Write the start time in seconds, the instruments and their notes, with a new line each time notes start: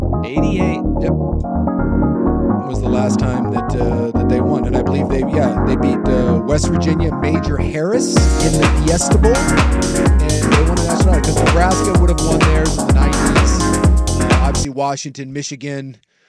0.01 analog synth bass F1, tine electric piano F3 G#3 C4 D#4 F4, muted clean electric guitar stroke
0.12 analog synth bass F2, clean electric guitar D#4 F4 G#4
0.36 analog synth bass F1, tine electric piano F#3 A#3 C#4 D#4 F5, clean electric guitar D#4 F4 G#4
0.60 analog synth bass D#2, clean electric guitar C#4 D#4 F#4
0.84 analog synth bass D#1
0.96 tine electric piano F#3 A#3 C#4 D#4 F4, muted clean electric guitar stroke
1.07 analog synth bass D#2, muted clean electric guitar stroke
1.20 tine electric piano F#3 A#3 C#4 D#4 F4, muted clean electric guitar stroke
1.31 analog synth bass D#1, muted clean electric guitar stroke
1.44 tine electric piano F#3 A#3 C#4 D#4 F5
1.55 analog synth bass D#2
1.67 clean electric guitar C#4 D#4 G#4
1.79 analog synth bass D#1, tine electric piano F#3 A#3 C#4 D#4 F5
1.91 analog synth bass D#1, muted clean electric guitar stroke
2.02 analog synth bass D#2, clean electric guitar C#4 D#4 G#4
2.14 tine electric piano F#3 A#3 C#4 D#4 F4
2.25 analog synth bass D#1, clean electric guitar C#4 D#4 F#4
2.38 tine electric piano F#3 A#3 C#4 D#4 F4
2.49 analog synth bass G#2, clean electric guitar A#3 C4 F#4
2.73 analog synth bass G#1
2.85 tine electric piano G#3 A#3 C4 D#4 F#4, muted clean electric guitar stroke
2.97 analog synth bass G#2, muted clean electric guitar stroke
3.09 tine electric piano G#3 A#3 C4 D#4 F#4, muted clean electric guitar stroke
3.20 analog synth bass G#1, muted clean electric guitar stroke
3.33 tine electric piano G#3 A#3 C4 D#4 F#4
3.44 analog synth bass G#2
3.56 analog synth bass G#1, clean electric guitar A#3 C4 F#4
3.68 analog synth bass G#1
3.80 analog synth bass G#1, tine electric piano G#3 A#3 C4 D#4 F#4, muted clean electric guitar stroke
3.91 analog synth bass G#2, clean electric guitar A#3 C4 D#4
4.14 analog synth bass F#1, tine electric piano G#3 A#3 C#4 D#4 F#4, clean electric guitar A#3 D#4 F#4
4.39 analog synth bass F#2
4.63 analog synth bass F#1
4.74 tine electric piano G#3 A#3 C#4 D#4 F#4, muted clean electric guitar stroke
4.85 analog synth bass F#2, muted clean electric guitar stroke
4.98 tine electric piano G#3 A#3 C#4 D#4 F#4, muted clean electric guitar stroke
5.09 analog synth bass F#1, muted clean electric guitar stroke
5.22 tine electric piano F#3 G#3 A#3 C#4 D#4
5.33 analog synth bass F#2
5.45 clean electric guitar A#3 D#4 F#4
5.56 analog synth bass F#1, tine electric piano G#3 A#3 C#4 D#4 F#4
5.69 analog synth bass F#1, muted clean electric guitar stroke
5.80 analog synth bass F#2, clean electric guitar A#3 D#4 F#4
5.92 tine electric piano F3 G#3 C4 D#4 F4
6.04 analog synth bass F1, clean electric guitar G#3 D#4 F4
6.16 tine electric piano F3 G#3 C4 D#4 F4
6.28 analog synth bass F2
6.51 analog synth bass F1
6.63 tine electric piano F3 G#3 C4 D#4 F4, muted clean electric guitar stroke
6.74 analog synth bass F2, muted clean electric guitar stroke
6.87 tine electric piano F3 G#3 C4 D#4 F4, muted clean electric guitar stroke
6.98 analog synth bass F1, muted clean electric guitar stroke
7.11 tine electric piano F3 G#3 C4 D#4 F4
7.22 analog synth bass F2
7.34 clean electric guitar G#3 D#4 F4
7.46 analog synth bass F1
7.58 analog synth bass F1, tine electric piano F3 G#3 C4 D#4 F4, muted clean electric guitar stroke
7.93 tine electric piano F#3 A#3 C#4 D#4 F4
8.16 analog synth bass D#2, tine electric piano F#3 A#3 C#4 D#4 F5, clean electric guitar C#4 D#4 F#4 A#4, kick, crash, shaker
8.30 shaker
8.40 analog synth bass D#1, open hi-hat
8.53 tine electric piano F#3 A#3 C#4 D#4 F4, shaker
8.63 analog synth bass D#2, clean electric guitar C#4 D#4 F#4 A#4, kick, clap, shaker
8.76 tine electric piano F#3 A#3 C#4 D#4 F4, shaker
8.87 analog synth bass D#1, muted clean electric guitar stroke, open hi-hat
9.00 tine electric piano F#3 A#3 C#4 D#4 F5, muted clean electric guitar stroke, shaker
9.11 analog synth bass D#2, kick, shaker
9.23 clean electric guitar C#4 D#4 F#4 A#4, shaker
9.34 analog synth bass D#1, tine electric piano F#3 A#3 C#4 D#4 F5, clap, open hi-hat
9.47 analog synth bass D#1, muted clean electric guitar stroke, shaker
9.58 analog synth bass D#2, clean electric guitar C#4 D#4 F#4 A#4, kick, clap, shaker
9.70 tine electric piano F#3 A#3 C#4 D#4 F4, shaker
9.82 analog synth bass D#1, open hi-hat
9.93 tine electric piano F#3 A#3 C#4 D#4 F4, shaker
10.05 analog synth bass G#2, clean electric guitar C4 F#4 G#4 A#4, kick, shaker
10.19 shaker
10.29 analog synth bass G#1, open hi-hat
10.41 tine electric piano G#3 A#3 C4 D#4 F#4, shaker
10.52 analog synth bass G#2, clean electric guitar C4 F#4 G#4 A#4, kick, clap, shaker
10.65 tine electric piano G#3 A#3 C4 D#4 F#4, shaker
10.76 analog synth bass G#1, muted clean electric guitar stroke, open hi-hat
10.88 tine electric piano G#3 A#3 C4 D#4 F#4, muted clean electric guitar stroke, shaker
10.99 analog synth bass G#2, muted clean electric guitar stroke, kick, shaker
11.12 clean electric guitar C4 F#4 G#4 A#4, shaker
11.23 analog synth bass G#1, tine electric piano G#3 A#3 C4 D#4 F#4, open hi-hat
11.36 analog synth bass G#1, tine electric piano G#3 A#3 C4 D#4 F#4, muted clean electric guitar stroke, shaker
11.47 analog synth bass G#2, clean electric guitar C4 F#4 G#4 A#4, kick, clap, shaker
11.61 shaker
11.70 analog synth bass F#1, tine electric piano G#3 A#3 C#4 D#4 G#4, clean electric guitar D#4 F#4 A#4 C#5, open hi-hat
11.84 shaker
11.95 analog synth bass F#2, kick, shaker
12.08 shaker
12.18 analog synth bass F#1, open hi-hat
12.30 tine electric piano G#3 A#3 C#4 D#4 F#4, shaker
12.42 analog synth bass F#2, clean electric guitar D#4 F#4 A#4 C5, kick, clap, shaker
12.54 tine electric piano G#3 A#3 C#4 D#4 F#4, shaker
12.65 analog synth bass F#1, muted clean electric guitar stroke, open hi-hat
12.78 tine electric piano G#3 A#3 C#4 D#4 F#4, muted clean electric guitar stroke, shaker
12.89 analog synth bass F#2, muted clean electric guitar stroke, kick, shaker
13.01 clean electric guitar D#4 F#4 A#4 C#5, shaker
13.12 analog synth bass F#1, tine electric piano G#3 A#3 C#4 D#4 F#4, clap, open hi-hat
13.25 analog synth bass F#1, muted clean electric guitar stroke, shaker
13.36 analog synth bass F#2, clean electric guitar D#4 F#4 A#4 C#5, kick, clap, shaker
13.49 tine electric piano F3 G#3 C4 D#4 F4, shaker
13.60 analog synth bass F1, clean electric guitar D#4 F4 G#4 C5, open hi-hat
13.72 tine electric piano F3 G#3 C4 D#4 F4, shaker
13.84 analog synth bass F2, kick, shaker
13.97 shaker
14.07 analog synth bass F1, open hi-hat
14.19 tine electric piano F3 G#3 C4 D#4 F4, shaker
14.30 analog synth bass F2, clean electric guitar D#4 F4 G#4 C5, kick, clap, shaker
14.43 tine electric piano F3 G#3 C4 D#4 F4, shaker
14.54 analog synth bass F1, muted clean electric guitar stroke, open hi-hat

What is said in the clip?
88. Yep. Was the last time that uh, that they won, and I believe they yeah they beat uh, West Virginia Major Harris in the Fiesta Bowl, and they won a national title because Nebraska would have won theirs in the '90s. Uh, obviously, Washington, Michigan,